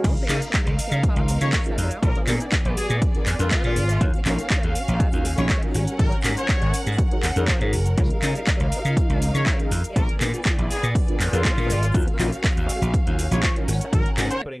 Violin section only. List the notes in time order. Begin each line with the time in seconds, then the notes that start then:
0.04 D#4 A#4 F5
2.03 B3 G#4 D5
4.01 C#4 F#4 F5
5.75 A#4 F#5
7.98 D#4 F5
9.96 B3 G#4 D5
11.94 C#4 F#4 F5
13.68 A#4 F#5